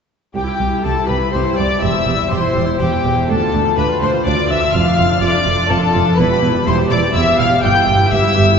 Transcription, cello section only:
0.35 0.43 C2 medium
0.60 0.68 C2 medium
0.84 0.92 C2 medium
1.09 1.17 C2 medium
1.34 1.42 C2 medium
1.58 1.66 C2 medium
1.82 1.90 E2 medium
2.07 2.15 E2 medium
2.32 2.40 E2 medium
2.56 2.64 E2 medium
2.80 2.88 E2 medium
3.04 3.12 E2 medium
3.29 3.37 D2 medium
3.53 3.61 D2 medium
3.76 3.84 D2 medium
4.01 4.09 D2 medium
4.25 4.33 D2 medium
4.49 4.57 D2 medium
4.73 4.81 F2 medium
4.97 5.05 F2 medium
5.21 5.29 F2 medium
5.46 5.54 F2 medium
5.69 5.77 F2 medium
5.93 6.01 F2 medium
6.17 6.25 E2 medium
6.42 6.50 E2 medium
6.67 6.75 E2 medium
6.90 6.98 E2 medium
7.15 7.23 E2 medium
7.39 7.47 E2 medium
7.63 7.71 G2 medium
7.88 7.96 G2 medium
8.12 8.20 G2 medium
8.36 8.44 G2 medium

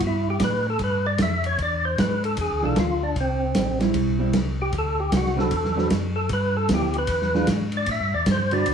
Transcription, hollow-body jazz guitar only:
2.61 2.75 E3 medium
2.61 2.75 G#3 medium
2.61 2.76 D4 medium
2.61 2.76 F4 medium
3.80 4.17 G3 medium
3.80 4.18 C4 medium
3.80 4.18 E4 medium
4.19 4.32 G3 medium
4.19 4.33 C4 medium
4.19 4.33 E4 medium
5.36 5.50 D3 medium
5.36 5.50 C4 medium
5.36 5.51 F#4 medium
5.36 5.51 B4 medium
5.76 5.90 D3 medium
5.76 5.90 C4 medium
5.76 5.90 F#4 medium
5.76 5.90 B4 medium
6.70 6.93 F3 medium
6.70 6.93 B3 medium
6.70 6.93 E4 medium
7.34 7.47 E3 medium
7.34 7.48 G#3 medium
7.34 7.48 D4 medium
7.34 7.48 F4 medium
8.52 8.74 D3 medium
8.52 8.74 C4 medium
8.52 8.74 F#4 medium
8.52 8.74 B4 medium

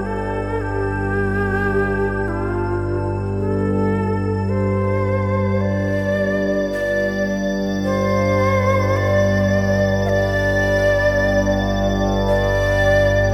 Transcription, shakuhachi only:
0.06 0.63 A4 medium
0.61 2.29 G4 loud
2.28 2.40 E4 medium
2.40 3.11 F4 medium
3.39 4.50 A4 medium
4.49 5.63 C5 medium
5.61 6.71 D5 loud
6.72 7.52 D5 medium
7.84 8.98 C5 loud
8.97 10.05 D5 loud
10.05 11.96 D5 loud
10.05 10.10 F5 loud
12.28 13.33 D5 loud

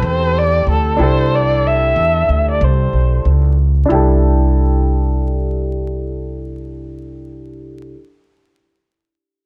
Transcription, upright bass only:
0.02 0.64 E2 loud
0.67 0.98 D2 medium
0.99 1.92 C2 medium
1.96 2.27 E2 medium
2.29 2.59 D2 medium
2.61 2.92 C2 medium
2.93 3.24 B1 medium
3.25 3.87 C#2 medium
3.90 7.94 C2 medium

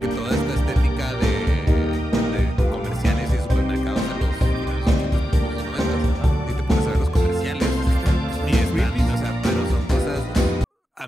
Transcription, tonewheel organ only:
0.00 0.17 G3 medium
0.00 0.56 A#3 medium
0.00 0.18 D4 medium
0.00 0.26 G4 medium
0.25 0.31 C5 medium
0.31 0.56 D4 medium
0.31 0.77 G4 medium
0.31 0.67 A#4 medium
0.57 0.75 G3 soft
0.57 0.75 A#3 soft
0.57 0.75 D4 soft
0.71 0.76 C#5 medium
0.77 1.47 G4 medium
0.77 1.46 A#4 medium
0.77 1.19 D5 medium
1.21 1.47 C5 medium
1.47 1.67 D#4 medium
1.47 2.35 G4 medium
1.47 2.35 A#4 medium
1.67 2.35 G3 medium
1.67 2.35 A#3 soft
1.67 2.36 D#4 medium
2.59 3.26 A3 soft
2.59 3.27 B3 soft
2.59 3.27 F4 medium
3.49 4.17 G3 soft
3.49 4.38 C4 medium
3.49 3.95 D#4 medium
3.49 3.91 G4 medium
3.89 3.96 C5 medium
3.96 4.83 D#4 medium
3.96 4.40 G4 medium
3.96 4.43 A#4 medium
4.41 5.13 G4 medium
4.41 4.88 D5 medium
4.87 5.05 C5 medium
5.05 5.12 D#5 medium
5.14 6.01 G4 medium
5.14 6.01 A#4 medium
5.14 6.01 D5 medium
5.34 6.01 G3 soft
5.34 6.01 A#3 soft
5.34 6.01 D4 medium
6.24 6.56 F#3 soft
6.24 6.56 A3 soft
6.24 6.56 D4 medium
7.09 7.15 G#4 medium
7.15 7.47 F3 medium
7.15 7.48 A3 soft
7.15 8.03 C4 medium
7.15 7.86 F4 medium
7.15 7.59 A4 medium
7.62 7.85 C5 medium
7.88 8.75 F4 medium
7.88 8.75 A4 medium
7.88 8.50 D5 medium
8.54 8.80 C5 medium
8.79 8.98 D4 medium
8.79 9.66 F4 medium
8.79 9.66 A#4 medium
8.98 9.66 F3 medium
8.98 9.66 A#3 soft
8.98 9.67 D4 medium
9.90 10.58 F3 soft
9.90 10.58 B3 soft
9.90 10.58 D#4 medium

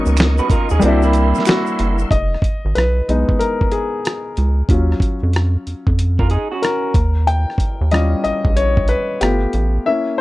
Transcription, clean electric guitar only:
0.39 0.50 F#4 medium
0.39 0.50 B4 medium
0.51 0.70 F4 medium
0.51 0.70 A#4 medium
0.71 0.82 D#4 medium
0.71 0.82 G#4 medium
0.84 1.03 C4 medium
0.84 1.02 F#4 medium
1.04 1.96 A#3 medium
1.04 1.96 E4 medium
6.20 6.30 F4 medium
6.20 6.30 A#4 medium
6.31 6.50 D#4 medium
6.31 6.50 G#4 medium
6.52 6.93 C#4 medium
6.52 6.93 F#4 medium

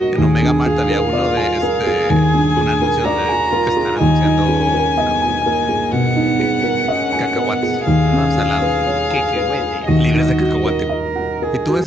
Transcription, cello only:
0.00 0.19 F#4 soft
0.17 1.13 G#4 medium
1.14 1.63 F4 medium
1.61 3.05 G#4 medium
3.04 3.52 F#4 medium
3.51 4.00 F4 medium
3.98 4.48 D#4 medium
4.46 4.97 C#4 medium
4.96 5.44 B3 medium
5.45 5.94 A#3 soft
5.92 6.90 B3 medium
6.89 7.39 C#4 medium
7.37 7.86 B3 soft
7.87 9.89 G#4 medium
9.87 10.80 F#4 soft
10.91 11.44 A#4 soft
11.43 11.84 G#4 soft

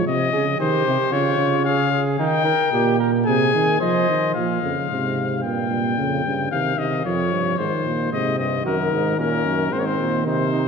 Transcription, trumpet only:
0.07 0.58 D#5 medium
0.60 1.14 C5 medium
1.13 1.64 C#5 medium
1.65 2.04 F5 medium
2.19 2.97 G5 medium
3.26 3.77 G#5 medium
3.81 4.34 D#5 medium
4.35 5.39 F5 medium
5.42 6.49 G5 medium
6.51 6.80 F5 medium
6.78 7.05 D#5 medium
7.05 7.60 C#5 medium
7.58 8.12 C5 medium
8.12 8.38 D#5 medium
8.39 8.65 D#5 medium
8.66 9.18 A#4 medium
9.19 9.74 A#4 medium
9.73 9.81 C5 medium
9.79 9.87 C#5 medium
9.86 10.26 C5 medium
10.27 10.68 C5 medium

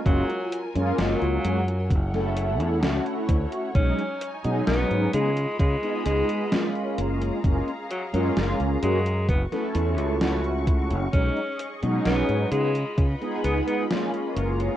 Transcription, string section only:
0.00 1.88 F4 medium
0.00 1.88 A#4 medium
0.00 1.88 G#5 loud
1.91 3.73 D3 medium
1.91 5.11 C#5 medium
1.91 3.73 F#5 medium
3.76 5.12 D#4 medium
3.76 5.13 G#5 medium
5.14 6.97 F4 medium
5.14 6.97 D#5 medium
5.14 6.96 B5 medium
6.98 9.27 G#4 medium
6.98 9.26 F5 medium
6.98 9.27 A#5 medium
9.29 11.12 F#4 medium
9.29 12.49 C#6 medium
11.13 12.50 G#4 medium
11.13 14.33 D#5 medium
12.52 14.35 F4 medium
12.52 14.35 B5 medium
14.37 14.76 G#4 medium
14.37 14.76 F5 medium
14.37 14.76 A#5 medium

